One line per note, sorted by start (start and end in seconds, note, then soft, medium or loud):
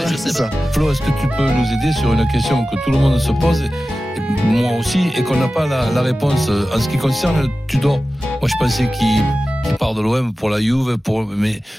0.03 0.51 A1 medium
0.03 0.26 C#3 medium
0.03 0.26 E3 medium
0.03 0.26 G#3 medium
0.03 0.26 A3 medium
0.03 0.26 C#4 medium
0.03 0.27 E4 medium
0.03 0.27 G#4 medium
0.03 0.27 A4 medium
0.34 0.54 E5 medium
0.51 0.99 F#1 medium
0.51 0.64 C#3 medium
0.51 0.64 E3 medium
0.51 0.64 G#3 medium
0.51 0.64 A3 medium
0.51 0.64 C#4 medium
0.51 0.64 E4 medium
0.51 0.64 G#4 medium
0.51 0.64 A4 medium
0.51 0.82 D5 medium
0.83 1.02 C5 medium
0.99 1.47 G#1 medium
0.99 1.22 C#3 medium
0.99 1.23 E3 medium
0.99 1.23 G#3 medium
0.99 1.23 A3 medium
0.99 1.23 C#4 medium
0.99 1.23 E4 medium
0.99 1.23 G#4 medium
0.99 1.23 A4 medium
0.99 1.32 C#5 medium
1.30 1.47 A3 soft
1.30 1.47 C#4 soft
1.30 1.47 G#4 soft
1.30 1.51 E5 loud
1.48 1.95 A1 medium
1.48 1.60 C#3 medium
1.48 1.60 E3 medium
1.48 1.61 G#3 medium
1.48 1.60 A3 medium
1.48 1.60 C#4 medium
1.48 1.61 E4 medium
1.48 1.60 G#4 medium
1.48 1.61 A4 medium
1.48 1.82 F#5 medium
1.80 1.98 G5 medium
1.95 2.43 C#2 medium
1.95 2.18 C#3 medium
1.95 2.18 G#3 medium
1.95 2.18 B3 medium
1.95 2.18 F4 medium
1.95 2.18 G#4 medium
1.95 2.47 G#5 medium
2.43 2.91 B1 medium
2.43 2.56 C#3 medium
2.43 2.56 G#3 loud
2.43 2.56 B3 medium
2.43 2.56 F4 medium
2.43 2.56 G#4 medium
2.43 2.75 F5 medium
2.75 2.94 C#5 medium
2.92 3.39 C#2 medium
2.92 3.15 C#3 medium
2.92 3.15 G#3 medium
2.92 3.14 B3 medium
2.92 3.15 F4 medium
2.92 3.15 G#4 medium
2.92 3.23 D5 medium
3.24 3.40 B3 soft
3.24 3.40 F4 medium
3.24 3.41 F4 medium
3.24 3.40 G#4 medium
3.40 3.87 D2 loud
3.40 3.53 C#3 medium
3.40 3.53 G#3 medium
3.40 3.53 B3 medium
3.40 3.53 F4 medium
3.40 3.71 G#4 medium
3.40 3.53 G#4 medium
3.71 3.89 B4 medium
3.88 4.35 F#2 medium
3.88 4.11 C#3 medium
3.88 4.11 E3 medium
3.88 4.11 F#3 medium
3.88 4.11 A3 medium
3.88 4.11 C#4 medium
3.88 4.12 E4 medium
3.88 4.11 F#4 medium
3.88 4.20 A4 medium
3.88 4.12 A4 medium
4.18 4.37 G#4 medium
4.36 4.83 G#2 medium
4.36 4.49 C#3 medium
4.36 4.49 E3 medium
4.36 4.49 F#3 medium
4.36 4.49 A3 medium
4.36 4.49 C#4 medium
4.36 4.50 E4 medium
4.36 4.49 F#4 medium
4.36 4.53 A4 medium
4.36 4.50 A4 medium
4.52 4.71 B4 medium
4.70 4.86 G#4 medium
4.85 5.32 A2 medium
4.85 5.07 C#3 medium
4.85 5.07 E3 medium
4.85 5.08 F#3 medium
4.85 5.07 A3 medium
4.85 5.07 C#4 medium
4.85 5.08 E4 medium
4.85 5.13 F#4 medium
4.85 5.07 F#4 medium
4.85 5.08 A4 medium
5.14 5.32 A3 soft
5.14 5.32 C#4 soft
5.14 5.32 F#4 medium
5.14 5.35 G#4 medium
5.33 5.80 F#2 medium
5.33 5.44 C#3 medium
5.33 5.45 E3 medium
5.33 5.45 F#3 medium
5.33 5.45 A3 medium
5.33 5.45 C#4 medium
5.33 5.46 E4 loud
5.33 5.45 F#4 medium
5.33 5.46 A4 medium
5.33 5.64 B4 medium
5.64 5.83 A4 medium
5.81 6.28 G#2 medium
5.81 6.03 D#3 medium
5.81 6.03 F#3 medium
5.81 6.03 C4 medium
5.81 6.03 D#4 medium
5.81 6.04 G#4 medium
5.81 6.11 A#4 medium
6.11 6.31 D#4 medium
6.28 6.75 F2 medium
6.28 6.41 D#3 medium
6.28 6.41 F#3 medium
6.28 6.41 C4 medium
6.28 6.41 D#4 medium
6.28 6.62 F#4 medium
6.28 6.41 G#4 loud
6.60 6.80 A#4 medium
6.77 7.23 D#2 medium
6.77 6.99 D#3 medium
6.77 6.99 F#3 medium
6.77 6.99 C4 medium
6.77 6.99 D#4 medium
6.77 7.00 G#4 medium
6.77 7.74 C5 medium
7.08 7.25 C4 soft
7.08 7.25 D#4 medium
7.08 7.25 G#4 medium
7.23 7.71 G#1 medium
7.23 7.37 D#3 medium
7.23 7.37 F#3 medium
7.23 7.37 C4 medium
7.23 7.37 D#4 medium
7.23 7.38 G#4 medium
7.72 8.19 C#2 medium
7.72 7.96 C#3 medium
7.72 7.96 E3 medium
7.72 7.95 G#3 medium
7.72 7.96 B3 medium
7.72 7.96 C#4 medium
7.72 7.96 E4 medium
7.72 7.96 G#4 medium
8.19 8.66 B1 medium
8.19 8.33 C#3 medium
8.19 8.33 E3 medium
8.19 8.33 G#3 medium
8.19 8.33 B3 medium
8.19 8.33 C#4 loud
8.19 8.33 E4 medium
8.19 8.33 G#4 medium
8.51 8.71 A5 loud
8.68 9.15 G#1 medium
8.68 8.91 C#3 medium
8.68 8.91 E3 medium
8.68 8.90 G#3 medium
8.68 8.91 B3 medium
8.68 8.92 C#4 medium
8.68 8.90 E4 medium
8.68 8.91 G#4 medium
8.68 9.02 G5 medium
8.99 9.16 B3 soft
8.99 9.16 C#4 soft
8.99 9.16 G#4 medium
8.99 9.46 G#5 loud
9.15 9.62 C#2 medium
9.15 9.28 C#3 medium
9.15 9.28 E3 medium
9.15 9.28 G#3 medium
9.15 9.28 B3 medium
9.15 9.28 C#4 medium
9.15 9.28 E4 loud
9.15 9.29 G#4 medium
9.47 9.63 E5 medium
9.63 9.78 E2 medium
9.63 9.78 E3 medium
9.63 9.78 B3 medium
9.63 9.78 D4 medium
9.63 9.78 G#4 medium
9.63 9.78 B4 medium
9.63 9.78 E5 medium